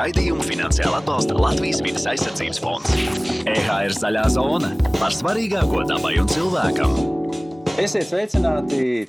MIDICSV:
0, 0, Header, 1, 4, 480
1, 0, Start_track
1, 0, Tempo, 681818
1, 113, Time_signature, 4, 2, 24, 8
1, 6218, End_track
2, 0, Start_track
2, 0, Title_t, "String section"
2, 0, Program_c, 0, 48
2, 0, Note_on_c, 0, 67, 76
2, 0, Note_on_c, 0, 76, 73
2, 0, Note_on_c, 0, 83, 72
2, 0, Note_on_c, 0, 86, 92
2, 92, Note_off_c, 0, 67, 0
2, 92, Note_off_c, 0, 76, 0
2, 92, Note_off_c, 0, 83, 0
2, 92, Note_off_c, 0, 86, 0
2, 6218, End_track
3, 0, Start_track
3, 0, Title_t, "Upright piano"
3, 0, Program_c, 1, 0
3, 116, Note_on_c, 1, 52, 85
3, 117, Note_on_c, 1, 57, 76
3, 118, Note_on_c, 1, 61, 81
3, 120, Note_on_c, 1, 62, 81
3, 121, Note_on_c, 1, 66, 90
3, 788, Note_off_c, 1, 52, 0
3, 789, Note_off_c, 1, 57, 0
3, 789, Note_off_c, 1, 61, 0
3, 790, Note_off_c, 1, 62, 0
3, 791, Note_off_c, 1, 66, 0
3, 828, Note_on_c, 1, 52, 85
3, 829, Note_on_c, 1, 57, 83
3, 831, Note_on_c, 1, 61, 83
3, 832, Note_on_c, 1, 62, 75
3, 833, Note_on_c, 1, 66, 99
3, 1054, Note_off_c, 1, 52, 0
3, 1055, Note_off_c, 1, 57, 0
3, 1056, Note_off_c, 1, 61, 0
3, 1057, Note_off_c, 1, 62, 0
3, 1058, Note_off_c, 1, 66, 0
3, 1064, Note_on_c, 1, 52, 95
3, 1065, Note_on_c, 1, 57, 77
3, 1066, Note_on_c, 1, 61, 77
3, 1068, Note_on_c, 1, 62, 85
3, 1069, Note_on_c, 1, 66, 88
3, 1852, Note_off_c, 1, 52, 0
3, 1852, Note_off_c, 1, 57, 0
3, 1853, Note_off_c, 1, 61, 0
3, 1853, Note_off_c, 1, 62, 0
3, 1854, Note_off_c, 1, 66, 0
3, 2031, Note_on_c, 1, 52, 89
3, 2032, Note_on_c, 1, 55, 78
3, 2033, Note_on_c, 1, 59, 74
3, 2035, Note_on_c, 1, 62, 79
3, 2036, Note_on_c, 1, 66, 99
3, 2930, Note_off_c, 1, 52, 0
3, 2931, Note_off_c, 1, 55, 0
3, 2931, Note_off_c, 1, 59, 0
3, 2932, Note_off_c, 1, 62, 0
3, 2933, Note_off_c, 1, 66, 0
3, 2992, Note_on_c, 1, 52, 88
3, 2994, Note_on_c, 1, 55, 80
3, 2995, Note_on_c, 1, 59, 77
3, 2996, Note_on_c, 1, 62, 81
3, 2997, Note_on_c, 1, 66, 89
3, 3775, Note_off_c, 1, 52, 0
3, 3776, Note_off_c, 1, 55, 0
3, 3777, Note_off_c, 1, 59, 0
3, 3778, Note_off_c, 1, 62, 0
3, 3778, Note_off_c, 1, 66, 0
3, 3957, Note_on_c, 1, 52, 84
3, 3958, Note_on_c, 1, 57, 77
3, 3960, Note_on_c, 1, 61, 83
3, 3961, Note_on_c, 1, 62, 80
3, 3962, Note_on_c, 1, 66, 92
3, 4629, Note_off_c, 1, 52, 0
3, 4629, Note_off_c, 1, 57, 0
3, 4630, Note_off_c, 1, 61, 0
3, 4631, Note_off_c, 1, 62, 0
3, 4631, Note_off_c, 1, 66, 0
3, 4669, Note_on_c, 1, 52, 89
3, 4670, Note_on_c, 1, 57, 84
3, 4671, Note_on_c, 1, 61, 83
3, 4673, Note_on_c, 1, 62, 79
3, 4674, Note_on_c, 1, 66, 104
3, 4894, Note_off_c, 1, 52, 0
3, 4895, Note_off_c, 1, 57, 0
3, 4896, Note_off_c, 1, 61, 0
3, 4897, Note_off_c, 1, 62, 0
3, 4898, Note_off_c, 1, 66, 0
3, 4904, Note_on_c, 1, 52, 94
3, 4906, Note_on_c, 1, 57, 78
3, 4907, Note_on_c, 1, 61, 76
3, 4909, Note_on_c, 1, 62, 85
3, 4910, Note_on_c, 1, 66, 86
3, 5692, Note_off_c, 1, 52, 0
3, 5692, Note_off_c, 1, 57, 0
3, 5693, Note_off_c, 1, 61, 0
3, 5694, Note_off_c, 1, 62, 0
3, 5695, Note_off_c, 1, 66, 0
3, 5871, Note_on_c, 1, 52, 90
3, 5872, Note_on_c, 1, 55, 77
3, 5873, Note_on_c, 1, 59, 75
3, 5875, Note_on_c, 1, 62, 83
3, 5876, Note_on_c, 1, 66, 95
3, 6218, Note_off_c, 1, 52, 0
3, 6218, Note_off_c, 1, 55, 0
3, 6218, Note_off_c, 1, 59, 0
3, 6218, Note_off_c, 1, 62, 0
3, 6218, Note_off_c, 1, 66, 0
3, 6218, End_track
4, 0, Start_track
4, 0, Title_t, "Drums"
4, 111, Note_on_c, 9, 36, 104
4, 111, Note_on_c, 9, 42, 91
4, 181, Note_off_c, 9, 42, 0
4, 182, Note_off_c, 9, 36, 0
4, 363, Note_on_c, 9, 42, 80
4, 434, Note_off_c, 9, 42, 0
4, 496, Note_on_c, 9, 36, 90
4, 566, Note_off_c, 9, 36, 0
4, 578, Note_on_c, 9, 42, 95
4, 597, Note_on_c, 9, 38, 103
4, 648, Note_off_c, 9, 42, 0
4, 667, Note_off_c, 9, 38, 0
4, 833, Note_on_c, 9, 42, 56
4, 903, Note_off_c, 9, 42, 0
4, 973, Note_on_c, 9, 36, 96
4, 1044, Note_off_c, 9, 36, 0
4, 1060, Note_on_c, 9, 42, 76
4, 1131, Note_off_c, 9, 42, 0
4, 1317, Note_on_c, 9, 42, 70
4, 1387, Note_off_c, 9, 42, 0
4, 1556, Note_on_c, 9, 42, 86
4, 1557, Note_on_c, 9, 38, 114
4, 1627, Note_off_c, 9, 38, 0
4, 1627, Note_off_c, 9, 42, 0
4, 1797, Note_on_c, 9, 42, 69
4, 1867, Note_off_c, 9, 42, 0
4, 2031, Note_on_c, 9, 42, 88
4, 2032, Note_on_c, 9, 36, 105
4, 2102, Note_off_c, 9, 36, 0
4, 2102, Note_off_c, 9, 42, 0
4, 2283, Note_on_c, 9, 42, 78
4, 2354, Note_off_c, 9, 42, 0
4, 2498, Note_on_c, 9, 42, 89
4, 2517, Note_on_c, 9, 38, 108
4, 2569, Note_off_c, 9, 42, 0
4, 2588, Note_off_c, 9, 38, 0
4, 2753, Note_on_c, 9, 42, 57
4, 2824, Note_off_c, 9, 42, 0
4, 2980, Note_on_c, 9, 42, 78
4, 2986, Note_on_c, 9, 36, 88
4, 3051, Note_off_c, 9, 42, 0
4, 3056, Note_off_c, 9, 36, 0
4, 3237, Note_on_c, 9, 42, 72
4, 3308, Note_off_c, 9, 42, 0
4, 3375, Note_on_c, 9, 36, 100
4, 3446, Note_off_c, 9, 36, 0
4, 3476, Note_on_c, 9, 42, 84
4, 3477, Note_on_c, 9, 38, 111
4, 3547, Note_off_c, 9, 42, 0
4, 3548, Note_off_c, 9, 38, 0
4, 3717, Note_on_c, 9, 42, 68
4, 3787, Note_off_c, 9, 42, 0
4, 3952, Note_on_c, 9, 36, 112
4, 3952, Note_on_c, 9, 42, 90
4, 4022, Note_off_c, 9, 36, 0
4, 4022, Note_off_c, 9, 42, 0
4, 4204, Note_on_c, 9, 42, 79
4, 4274, Note_off_c, 9, 42, 0
4, 4336, Note_on_c, 9, 36, 97
4, 4407, Note_off_c, 9, 36, 0
4, 4419, Note_on_c, 9, 42, 92
4, 4437, Note_on_c, 9, 38, 106
4, 4489, Note_off_c, 9, 42, 0
4, 4508, Note_off_c, 9, 38, 0
4, 4673, Note_on_c, 9, 42, 59
4, 4744, Note_off_c, 9, 42, 0
4, 4813, Note_on_c, 9, 36, 95
4, 4884, Note_off_c, 9, 36, 0
4, 4900, Note_on_c, 9, 42, 76
4, 4970, Note_off_c, 9, 42, 0
4, 5156, Note_on_c, 9, 42, 73
4, 5227, Note_off_c, 9, 42, 0
4, 5396, Note_on_c, 9, 42, 89
4, 5397, Note_on_c, 9, 38, 112
4, 5466, Note_off_c, 9, 42, 0
4, 5467, Note_off_c, 9, 38, 0
4, 5636, Note_on_c, 9, 42, 70
4, 5706, Note_off_c, 9, 42, 0
4, 5871, Note_on_c, 9, 36, 110
4, 5871, Note_on_c, 9, 42, 89
4, 5941, Note_off_c, 9, 42, 0
4, 5942, Note_off_c, 9, 36, 0
4, 6123, Note_on_c, 9, 42, 84
4, 6193, Note_off_c, 9, 42, 0
4, 6218, End_track
0, 0, End_of_file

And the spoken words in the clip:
Raidījumu finansiāli atbalsta Latvijas vidas aizsardzības fonds. EHR zaļā zona par svarīgāko dabai un cilvēkam. Esiet sveicināti,